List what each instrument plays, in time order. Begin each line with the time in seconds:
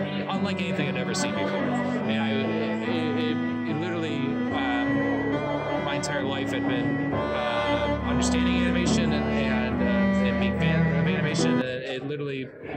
Already playing: upright piano G2 D3, cello G3
0.31 cello F#3
0.36 upright piano G2
0.79 upright piano D3
1.18 upright piano G2, cello D4
1.60 cello B3
1.64 upright piano D3
2.02 upright piano A2, cello A3
2.46 upright piano E3
2.85 upright piano A2, cello B3
3.28 upright piano E3
3.68 upright piano A2, cello A3
4.07 upright piano E3, cello B3
4.48 upright piano D2, cello C#4
4.92 upright piano A2
5.33 upright piano D3, cello D4
5.75 upright piano F#3, cello D4 E4
6.19 upright piano A2, cello C#4
6.27 cello C#4
6.67 upright piano D3
7.12 upright piano D2, ambient pad D2 A2 F#3, cello D4
8.04 cello B3
8.86 upright piano D3 F#3 A3
8.91 cello A3
9.71 upright piano E2, ambient pad E2 B2 G3
9.75 cello G3
10.58 cello E3
11.06 cello F#3
11.16 cello E3
11.23 cello D3
11.31 cello E3
11.38 upright piano E3 G3 B3, cello B3